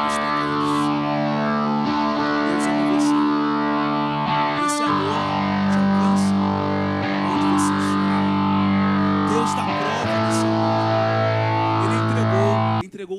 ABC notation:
X:1
M:4/4
L:1/8
Q:1/4=98
K:Glyd
V:1 name="Distorted electric guitar" clef=bass
[D,A,D]6 [D,A,D] [D,A,D]- | [D,A,D]6 [D,A,D] z | [G,,D,G,]6- [G,,D,G,] [G,,D,G,] | [G,,D,G,]6- [G,,D,G,] [G,,D,G,] |
[A,,E,A,]8 |]